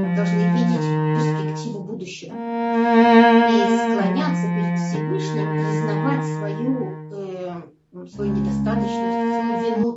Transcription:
cello
0.03 F3
0.77 D#3
2.34 A#3
4.00 F#3
4.22 F3
4.94 D#3
8.17 C#2
8.75 A#3
9.75 G#3

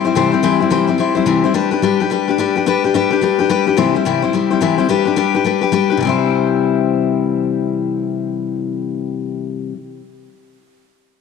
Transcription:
steel-string acoustic guitar
0.05 G3 C4 E4 C5
0.15 C3 E3 G3 C4 E4 C5
0.32 G3 C4 E4 C5
0.43 C3 E3 G3 C4 E4 C5
0.60 G3 C4 E4 C5
0.70 C3 E3 G3 C4 E4 C5
0.87 G3 C4 E4 C5
0.98 G3 C4 E4 C5
1.15 G3 C4 E4 C5
1.26 C3 E3 G3 C4 E4 C5
1.44 G3 C4 E4 C5
1.54 G3 D4 G4 B4
1.71 D4 G4 B4
1.82 G3 D4 G4 B4
2.00 D4 G4 B4
2.10 G3 D4 G4 B4
2.28 D4 G4 B4
2.38 G3 D4 G4 B4
2.56 D4 G4 B4
2.66 G3 D4 G4 B4
2.84 D4 G4 B4
2.94 G3 D4 G4 B4
3.10 D4 G4 B4
3.21 G3 D4 G4 B4
3.39 D4 G4 B4
3.50 G3 D4 G4 B4
3.66 D4 G4 B4
3.77 C3 E3 G3 C4 E4 C5
3.95 G3 C4 E4 C5
4.05 C3 E3 G3 C4 E4 C5
4.22 G3 C4 E4 C5
4.33 G3 C4 E4 C5
4.51 G3 C4 E4 C5
4.61 C3 E3 G3 C4 E4 C5
4.78 G3 C4 E4 C5
4.89 G3 D4 G4 B4
5.05 D4 G4 B4
5.16 G3 D4 G4 B4
5.35 D4 G4 B4
5.44 G3 D4 G4 B4
5.61 D4 G4 B4
5.72 G3 D4 G4 B4
5.90 D4 G4 B4
5.97 C3 E3
6.02 G3 C4
6.07 E4 C5

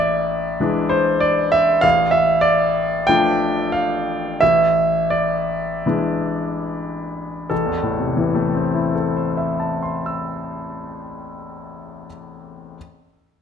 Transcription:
grand piano
Already playing: A1 D5 E5
0.60 E3 G#3 D4
0.89 C5
1.20 D5
1.52 E5
1.81 A1 F5
2.11 E5
2.41 D5
3.07 F3 A3 D4 G5
3.72 F5
4.41 A1 E5
5.10 D5
5.86 E3 G#3 D4
7.50 A1 A4
7.66 E2
7.82 A2
8.00 C3
8.17 E3
8.35 A3
8.54 C4
8.74 E4
8.95 A4
9.17 C5
9.37 E5
9.60 A5
9.83 C6
10.06 E6

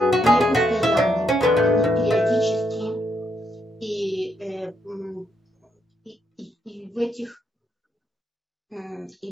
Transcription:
lute
Already playing: F#2 F#3 D4 G#4
0.13 F#4
0.24 E2 G#3 D4 G#4
0.41 G#4
0.55 A3 F#4
0.83 E4
0.97 F#3 D4
1.29 C#4
1.41 E2 D3 G#3 B3 D4
1.57 A2
1.84 E3
2.11 A3

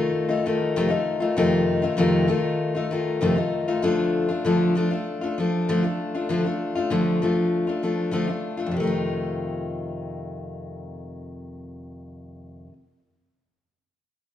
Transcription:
steel-string acoustic guitar
Already playing: D#3 A3 D#4 F4
0.29 D#3 A3 D#4 F4
0.46 D#3 A3 D#4 F4
0.76 F2 C3 D#3 A3 D#4 F4
0.88 D#3 A3 D#4 F4
1.20 D#3 A3 D#4 F4
1.37 F2 C3 D#3 A3 D#4 F4
1.82 D#3 A3 D#4 F4
1.97 F2 C3 D#3 A3 D#4 F4
2.28 D#3 A3 D#4 F4
2.75 D#3 A3 D#4 F4
2.91 D#3 A3 D#4 F4
3.21 F2 C3 D#3 A3 D#4 F4
3.36 D#3 A3 D#4 F4
3.68 D#3 A3 D#4 F4
3.82 D3 F3 A3 D4 F4
4.29 A3 D4 F4
4.45 D3 F3 A3 D4 F4
4.75 F3 A3 D4 F4
4.91 A3 D4 F4
5.21 A3 D4 F4
5.38 F3 A3 D4 F4
5.69 D3 F3 A3 D4 F4
5.83 A3 D4 F4
6.15 A3 D4 F4
6.29 D3 F3 A3 D4 F4
6.44 A3 D4 F4
6.75 A3 D4 F4
6.90 D3 F3 A3 D4 F4
7.22 F3 A3 D4 F4
7.67 A3 D4 F4
7.83 F3 A3 D4 F4
8.11 D3 F3 A3 D4 F4
8.27 A3 D4 F4
8.57 A3 D4 F4
8.66 F2
8.71 C3
8.77 D#3 A3
8.83 D#4 F4

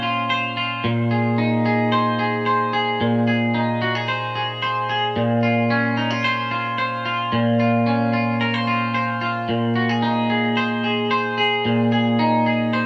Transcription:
clean electric guitar
Already playing: A#2 C#4 C5
0.03 F4
0.30 C5
0.57 F4
0.84 A#2
1.11 G#4
1.38 D#4
1.66 G#4
1.92 C5
2.19 G#4
2.46 C5
2.73 G#4
3.01 A#2
3.27 G#4
3.54 D#4
3.82 F#4
3.95 G#4
4.08 C5
4.35 G#4
4.62 C5
4.89 G#4
5.16 A#2
5.43 F4
5.70 C#4
5.97 D#4
6.10 F4
6.24 C5
6.51 F4
6.78 C5
7.05 F4
7.32 A#2
7.60 F4
7.87 C#4
8.13 F4
8.41 A#4
8.54 C5
8.67 F4
8.94 C5
9.21 F4
9.49 A#2
9.76 F#4
9.89 G#4
10.02 D#4
10.30 G#4
10.57 C5
10.84 G#4
11.11 C5
11.38 G#4
11.65 A#2
11.92 G#4
12.19 D#4
12.46 G#4
12.73 C5

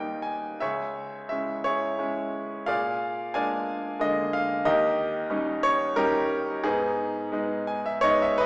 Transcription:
grand piano
Already playing: D#2 G3 A#3 D#4 A#4 D#5 G5
0.22 G#5
0.60 C#2 G#4 C#5 E5
1.29 G#3 C#4 E4 E5
1.64 E4 G#4 C#5
1.99 G#3 C#4 E4
2.66 A#2 G#4 D5 F5
3.34 G#3 A#3 D4 D5 F5 G#5
3.99 D3 G#3 A#3 D#5
4.33 F5
4.65 D#2 G4 A#4 D#5
5.30 G3 C#4 D#4
5.63 C#5
5.96 G3 C#4 D#4 G4 A#4
6.64 G#2 B3 D#4 G#4
7.32 G#3 B3 D#4
7.67 G#5
7.86 E5
8.01 G#3 B3 D#4 C#5 D#5
8.22 E5
8.38 B4 D#5

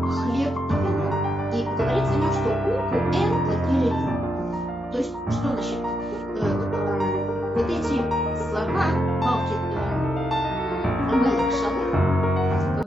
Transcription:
grand piano
Already playing: F1 F2 C3 A4 F5
0.03 C6
0.17 A5
0.30 F5
0.44 A4
0.56 C6
0.70 G1 G2 D5
0.85 D4 G4
0.98 D3
1.11 A#5
1.24 G5
1.39 D5
1.52 G4
1.66 A#5
1.79 C2 E5
1.95 G4
2.08 G2
2.21 A#5
2.35 G5
2.50 E5
2.64 G4
2.78 A#5
2.91 F1 F2 D5
3.05 D4 F4
3.19 F3
3.33 A#5
3.48 F2 D#5
3.63 D#4 F4
3.77 C3
3.91 A5
4.06 A#1 A#2 D5
4.23 D4 F4
4.38 F3
4.53 A#5
4.68 F5
4.83 D5
5.00 F4
5.14 A#5
5.27 A#1 A#2
5.43 D4
5.57 A#4
5.71 F5
5.84 A#5
5.99 D5
6.14 A#4
6.29 F4
6.42 G1 G2
6.58 D4
6.72 A#4
6.86 G5
7.00 A#5
7.14 D5
7.28 A#4
7.42 G4
7.55 D#1 D#2
7.71 D#4
7.84 A#4
7.98 G5
8.11 A#5
8.26 D#5
8.40 A#4
8.54 G4
8.67 F1 F2
8.81 C4
8.95 A4
9.08 F5
9.22 A5
9.36 C5
9.49 A4
9.63 F4
9.76 C2
9.90 D#4
10.04 A4
10.16 F5
10.31 A5
10.44 D#5
10.57 A4
10.72 F4
10.84 A#1
10.99 C#4
11.12 A#4
11.25 F5
11.39 A#5
11.53 C#5
11.67 A#4
11.81 F4
11.93 F#1 F#2
12.09 C#4
12.23 A#4
12.36 F#5
12.51 D#2
12.65 C4

